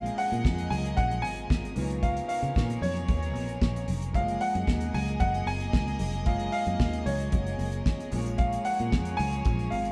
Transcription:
Already playing: C#3 F3 G#3 A#3 C4 C#4 G#4 A#4 D#5 F5
0.06 closed hi-hat, muted conga
0.18 F#5, open hi-hat
0.32 A#2, closed hi-hat, high conga
0.44 F2, kick, snare, muted conga
0.58 closed hi-hat, muted conga, high conga
0.70 C#2 G#5, open hi-hat, low conga
0.86 closed hi-hat
0.97 A#1 F#5, kick, closed hi-hat, high conga, low conga
1.11 closed hi-hat, muted conga
1.22 G#1 G#5, open hi-hat, high conga
1.37 closed hi-hat
1.50 G#1, kick, snare, muted conga
1.64 closed hi-hat, high conga
1.75 C#2 B2 A#3 B3 D#4 F4 G#4 C#5, open hi-hat, low conga
1.90 closed hi-hat
2.03 F5, kick, closed hi-hat, muted conga
2.17 closed hi-hat
2.28 F5, open hi-hat
2.42 C#3, closed hi-hat, high conga
2.55 A#2, kick, snare, muted conga
2.70 closed hi-hat, high conga
2.82 F2 C#5, open hi-hat, low conga
2.97 closed hi-hat
3.08 D#2, kick, closed hi-hat, muted conga, high conga, low conga
3.23 closed hi-hat, muted conga
3.34 A#1, open hi-hat, high conga
3.48 closed hi-hat
3.62 A#1, kick, snare
3.76 closed hi-hat, high conga
3.88 F1, open hi-hat, low conga
4.02 closed hi-hat
4.13 F#1 C#3 F3 G#3 A3 A#3 C#4 G#4 D#5 F5, kick, closed hi-hat, muted conga
4.20 A#3
4.28 closed hi-hat
4.41 F#5, open hi-hat
4.55 F#2, closed hi-hat, high conga
4.67 D#2, kick, snare, muted conga
4.80 closed hi-hat, muted conga, high conga
4.94 C#2 G#5, open hi-hat, low conga
5.08 closed hi-hat
5.20 F#1 F#5, kick, closed hi-hat, muted conga, high conga, low conga
5.34 closed hi-hat, muted conga
5.46 F#1 G#5, open hi-hat, high conga
5.60 closed hi-hat
5.73 C#2, kick, snare
5.88 closed hi-hat, muted conga, high conga
5.99 F1, open hi-hat, low conga
6.13 closed hi-hat
6.25 F#1 G#3 A#3 C#4 F4 F5, kick, closed hi-hat
6.40 closed hi-hat, muted conga
6.52 F5, open hi-hat
6.67 F#2, closed hi-hat, high conga
6.79 D#2, kick, snare, muted conga
6.93 closed hi-hat, muted conga, high conga
7.06 C#2 C#5, open hi-hat, low conga
7.20 closed hi-hat
7.32 F#1 G#3 A#3 C#4 F#4, kick, closed hi-hat, muted conga, high conga, low conga
7.47 closed hi-hat
7.58 F#1, open hi-hat, high conga
7.72 closed hi-hat
7.86 kick, snare
8.00 closed hi-hat, muted conga, high conga
8.11 A#1 F3 G#3 A#3 C#4 G#4 C#5, open hi-hat, low conga
8.26 closed hi-hat
8.38 F5, kick, closed hi-hat, muted conga
8.53 closed hi-hat
8.65 F#5, open hi-hat
8.79 A#2, closed hi-hat, high conga
8.92 F2, kick, snare
9.05 closed hi-hat, high conga
9.17 C#2 G#5, open hi-hat, low conga
9.33 closed hi-hat
9.45 A#1 G#3 A#3 C#4 F4, kick, closed hi-hat, muted conga, high conga, low conga
9.59 closed hi-hat, muted conga
9.70 G#1 F5, open hi-hat, high conga
9.85 closed hi-hat

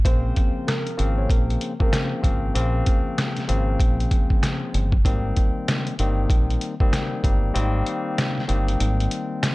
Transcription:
0.04 A#1 C#3 F3 A#3 C4 C5, kick, closed hi-hat
0.36 kick, closed hi-hat
0.67 A#3 A#4, cross-stick, snare, closed hi-hat
0.87 closed hi-hat
0.97 G#1 C#3 F3 A#3 C4, closed hi-hat
1.18 C#4 C#5
1.30 A#1 A#3 A#4, kick, closed hi-hat
1.50 closed hi-hat
1.61 closed hi-hat
1.79 C#3 F3 A#3 C4 A#4, kick
1.93 cross-stick, snare, closed hi-hat
2.22 G#1 C#3 F3 A#3 C4, kick, closed hi-hat
2.54 A#1 C#3 F3 A#3 C4, closed hi-hat
2.86 kick, closed hi-hat
3.18 cross-stick, snare, closed hi-hat
3.37 snare, closed hi-hat
3.48 G#1 C#3 F3 A#3 C4, closed hi-hat
3.80 A#1, kick, closed hi-hat
4.00 closed hi-hat
4.11 kick, closed hi-hat
4.30 kick
4.43 cross-stick, snare, closed hi-hat
4.74 G1, closed hi-hat
4.92 kick
5.04 G#1 D#3 G3 A#3 C4, kick, closed hi-hat
5.37 kick, closed hi-hat
5.68 cross-stick, snare, closed hi-hat
5.87 closed hi-hat
5.99 G1 D#3 G3 A#3 C4, closed hi-hat
6.30 A#1, kick, closed hi-hat
6.50 closed hi-hat
6.61 closed hi-hat
6.80 D#3 G3 A#3 C4, kick
6.93 cross-stick, snare, closed hi-hat
7.23 G1 D#3 G3 A#3 C4, kick, closed hi-hat
7.54 G#1 D#3 G3 A#3 C4, closed hi-hat
7.86 closed hi-hat
8.18 cross-stick, snare, closed hi-hat
8.38 snare
8.48 G1 D#3 G3 A#3 C4, closed hi-hat
8.68 closed hi-hat
8.80 G#1, closed hi-hat
9.00 closed hi-hat
9.11 closed hi-hat
9.43 cross-stick, snare, closed hi-hat

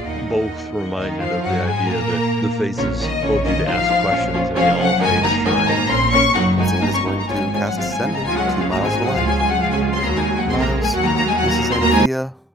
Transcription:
0.03 D#2 A#3 D#4 D#5 F#5
0.27 A#3 D#5 F#5
0.51 D#2
0.74 A#3 D#5 F#5
0.96 D#2 D#3 D#4 D#5
1.19 F2 F3 F4 F5
1.42 F#2 F#3 F#4 F#5
1.65 G#2 G#3 G#4 G#5
1.87 A#2 A#3 A#4 A#5
2.77 A#1 C#3 A#3 C#4 F4 A#4 C#5
3.00 D#3 A#3 C#4 F4 A#4 D#5
3.23 A#1 C#3 A#3 C#4 F4 A#4 C#5
3.44 D#3 A#3 C#4 F4 A#4 D#5
3.67 A1 F3 D#4 F4 C5 F5
3.89 F3 D#4 F4 C5
4.12 A#1 F3 C#4 F4 C#5
4.33 F3 C#4 F4 C#5
4.55 F1 F3 C#4 G#4 C#5 F5
4.78 F3 F#3 C#4 G#4 C#5 F#5
5.00 F#1 D#3 G#3 D#4 F#4 A#4 G#5
5.22 D#3 A#3 D#4 F#4 A#4 A#5
5.45 G#1 D#3 G#3 D#4 F#4 C5 G#5
5.67 D#3 A#3 D#4 F#4 C5 A#5
5.89 A#1 A#3 C4 C#4 F4 A#4 C6
6.12 A#3 C#4 F4 A#4 C#6
6.34 F#1 F#3 A#3 D#4 F#4 A#4 F#5
6.57 G#3 A#3 D#4 F#4 A#4 G#5
6.81 G1 A#3 D#4 A#4 A#5
6.93 C#4 C#6
7.05 A#3 D#4 A#4
7.17 A#3 A#5
7.29 G#1 G#3 C#4 F4 C#5 G#5
7.54 G#3 C#4 F4 C#5 G#5
7.66 F#3 F#5
7.77 G#1 F3 G#3 C4 F4 F5
7.89 G#3 G#5
8.02 G#3 C4 D#4
8.14 A#3 A#5
8.25 C#2 G#3 F4 G#5
8.37 F#3 C#4 G#4 F#5
8.48 G#3 F4
8.59 F3 C#4 G#4 F5
8.70 G#1 A#3 D#4 F#4 A#5
8.82 G#3 C4 G#4 G#5
8.93 D#4 F#4
9.04 F#3 C4 G#4 F#5
9.16 C#2 F3 G#3 F4 F5
9.26 G#3 C#4 G#4 G#5
9.37 G#3 F4 G#5
9.49 F#3 C#4 G#4 F#5
9.60 C#2 F3 G#3 F4 F5
9.70 G#3 C#4 G#4 G#5
9.82 G#3 F4
9.93 C4 C#4 G#4 C6
10.03 D#2 F#3 A#3 F#4 A#5
10.16 G#3 A#3 D#4 G#5
10.28 F#3 F#4
10.38 F#3 A#3 D#4 F#5
10.49 A#1 G#3 C4 G#4 C6
10.60 A#3 A#4 A#5
10.71 G#3 G#4
10.82 G#3 A#3 A#4 G#5
10.93 D#2 F#3 F#4 F#5
11.04 A#3 D#4 A#5
11.15 F#3 A#3 F#4 A#5
11.26 G#3 A#3 D#4 G#5
11.37 D#2 F#3 F#4 F#5
11.48 A#3 D#4 A#5
11.59 F#3 F#4
11.70 A#3 C4 D#4 C6
11.81 D#2 A#3 F#4 A#5
11.92 G#3 C4 D#4 G#5

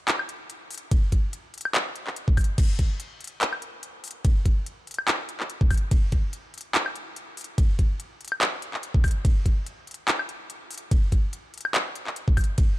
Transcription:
0.08 clap, closed hi-hat
0.19 high woodblock
0.29 closed hi-hat
0.50 closed hi-hat
0.71 closed hi-hat, open hi-hat
0.78 closed hi-hat
0.91 kick, closed hi-hat, ride
1.12 kick, closed hi-hat
1.33 closed hi-hat
1.54 closed hi-hat
1.58 closed hi-hat
1.61 closed hi-hat
1.65 high woodblock
1.75 clap, closed hi-hat
1.96 closed hi-hat
2.07 clap
2.16 closed hi-hat
2.28 kick
2.37 kick, closed hi-hat, open hi-hat, high woodblock
2.44 closed hi-hat
2.58 kick, closed hi-hat, crash, ride
2.79 kick, closed hi-hat
3.00 closed hi-hat
3.21 closed hi-hat
3.24 closed hi-hat
3.27 closed hi-hat
3.41 clap, closed hi-hat
3.53 high woodblock
3.62 closed hi-hat
3.83 closed hi-hat
4.04 closed hi-hat, open hi-hat
4.11 closed hi-hat
4.25 kick, closed hi-hat, ride
4.46 kick, closed hi-hat
4.66 closed hi-hat
4.87 closed hi-hat
4.91 closed hi-hat
4.94 closed hi-hat
4.99 high woodblock
5.08 clap, closed hi-hat
5.29 closed hi-hat
5.40 clap
5.50 closed hi-hat
5.61 kick
5.71 kick, closed hi-hat, open hi-hat, high woodblock
5.77 closed hi-hat
5.91 kick, closed hi-hat, ride
6.12 kick, closed hi-hat
6.33 closed hi-hat
6.54 closed hi-hat
6.58 closed hi-hat
6.61 closed hi-hat
6.75 clap, closed hi-hat
6.86 high woodblock
6.96 closed hi-hat
7.16 closed hi-hat
7.37 closed hi-hat, open hi-hat
7.44 closed hi-hat
7.58 kick, closed hi-hat, ride
7.79 kick, closed hi-hat
8.00 closed hi-hat
8.21 closed hi-hat
8.24 closed hi-hat
8.28 closed hi-hat
8.32 high woodblock
8.41 clap, closed hi-hat
8.62 closed hi-hat
8.74 clap
8.83 closed hi-hat
8.94 kick
9.04 kick, closed hi-hat, open hi-hat, high woodblock
9.11 closed hi-hat
9.25 kick, closed hi-hat, ride
9.46 kick, closed hi-hat
9.66 closed hi-hat
9.87 closed hi-hat
9.91 closed hi-hat
9.94 closed hi-hat
10.08 clap, closed hi-hat
10.19 high woodblock
10.29 closed hi-hat
10.50 closed hi-hat
10.71 closed hi-hat, open hi-hat
10.78 closed hi-hat
10.91 kick, closed hi-hat, ride
11.12 kick, closed hi-hat
11.33 closed hi-hat
11.54 closed hi-hat
11.58 closed hi-hat
11.61 closed hi-hat
11.65 high woodblock
11.75 clap, closed hi-hat
11.95 closed hi-hat
12.07 clap
12.16 closed hi-hat
12.28 kick
12.37 kick, closed hi-hat, open hi-hat, high woodblock
12.44 closed hi-hat
12.58 kick, closed hi-hat, ride

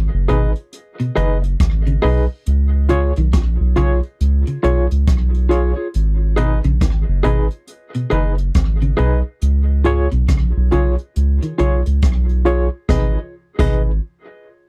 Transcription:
Already playing: G#1
0.14 F#1
0.28 G#1 B2 D#4 G#4 B4 D#5, closed hi-hat
0.55 closed hi-hat
0.73 closed hi-hat
0.99 B2, closed hi-hat
1.15 F#1 D#3 D#4 G#4 B4 D#5, closed hi-hat
1.42 muted clean electric guitar stroke, closed hi-hat
1.60 G#1, kick, cross-stick, closed hi-hat
1.86 C#3, closed hi-hat
2.02 B1 B2 D#4 G#4 B4 D#5, open hi-hat
2.46 C#2, closed hi-hat
2.89 C#3 F4 G#4 C#5, closed hi-hat
3.16 B1 D#3, closed hi-hat
3.33 A#1 F3, kick, cross-stick, closed hi-hat
3.60 B1
3.76 B1 C#3 F4 G#4 C#5, closed hi-hat
4.03 closed hi-hat
4.20 C#2, closed hi-hat
4.47 C#3, closed hi-hat
4.63 B1 B2 F4 G#4 C#5, closed hi-hat
4.90 C#2, muted clean electric guitar stroke, closed hi-hat
5.07 B1, kick, cross-stick, closed hi-hat
5.34 closed hi-hat
5.49 F4 G#4 C#5, closed hi-hat
5.76 F4 G#4 C#5
5.94 G#1, closed hi-hat
6.36 B2 D#4 G#4 B4 D#5, closed hi-hat
6.64 A#1 C#3, closed hi-hat
6.81 G#1 D#3, kick, cross-stick, closed hi-hat
7.08 F#1
7.23 G#1 B2 D#4 G#4 B4 D#5, closed hi-hat
7.50 closed hi-hat
7.67 closed hi-hat
7.94 B2, closed hi-hat
8.10 F#1 D#3 D#4 G#4 B4 D#5, closed hi-hat
8.37 muted clean electric guitar stroke, closed hi-hat
8.54 G#1, kick, cross-stick, closed hi-hat
8.81 C#3, closed hi-hat
8.97 B1 B2 D#4 G#4 B4 D#5, closed hi-hat
9.41 C#2, closed hi-hat
9.84 G#2 F4 G#4 C#5, closed hi-hat
10.11 B1 B2, closed hi-hat
10.28 A#1 C#3, kick, cross-stick, closed hi-hat
10.57 B1
10.71 B1 C#3 F4 G#4 C#5, closed hi-hat
10.98 closed hi-hat
11.16 C#2, closed hi-hat
11.42 D#3, closed hi-hat
11.58 B1 C#3 F4 G#4 C#5, closed hi-hat
11.86 C#2, muted clean electric guitar stroke, closed hi-hat
12.02 B1, kick, cross-stick, closed hi-hat
12.29 closed hi-hat
12.45 F4 G#4 C#5, closed hi-hat
12.89 G#1 B2 D#4 G#4 B4 D#5, kick, snare
13.59 G#1 B2 D#4 G#4 B4 D#5, kick, crash

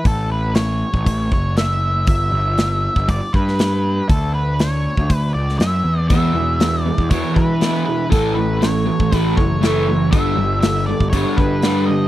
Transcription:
0.05 A1 A4, kick, open hi-hat
0.32 B4
0.55 C#5, snare, open hi-hat
0.94 A1, kick
1.06 A1, kick, open hi-hat
1.32 F#1 C#5, kick
1.57 E5, snare, open hi-hat
2.07 G1 E5, kick, open hi-hat
2.32 G1
2.58 snare, open hi-hat
2.96 G1, kick
3.08 G1 D5, kick, open hi-hat
3.33 G2 B4, kick
3.48 snare
3.59 snare, open hi-hat
4.09 D2 A4, kick, open hi-hat
4.34 B4
4.59 C#5, snare, open hi-hat
4.97 D2, kick
5.10 D2, kick, open hi-hat
5.17 B4
5.34 C#2 D5
5.49 snare
5.58 F#2 E5, snare, open hi-hat
5.84 E2
6.08 E2 B2 E3 E5, kick, open hi-hat
6.34 E2 B2
6.60 E2 B2, snare, open hi-hat
6.81 D5
6.86 E2 B2
6.98 E2, kick
7.10 E2 B2 E3 C#5, kick, open hi-hat
7.34 E2 B2 E3 B4, kick
7.61 E2 B2 E3, snare, open hi-hat
7.85 E2 B2 B4
8.10 A1 A2 E3 A3 A4, kick, open hi-hat
8.34 A2 E3 B4
8.59 A2 E3 C#5, snare, open hi-hat
8.86 A2 E3
9.00 A1, kick
9.12 A1 A2 E3 A3, kick, open hi-hat
9.17 B4
9.37 F#1 A2 E3 C#5, kick
9.61 A2 E3 A3, snare, open hi-hat
9.87 A2 E3
10.11 G1 G2 D3 G3 E5, kick, open hi-hat
10.37 G1 G2 D3
10.61 G2 D3 E5, snare, open hi-hat
10.86 G2 D3 D5
11.00 G1, kick
11.10 G1 G2 D3 C#5, kick, open hi-hat
11.14 G3
11.36 G2 D3 B4, kick
11.62 G2 D3 G3, snare, open hi-hat
11.86 G2 D3 D#5

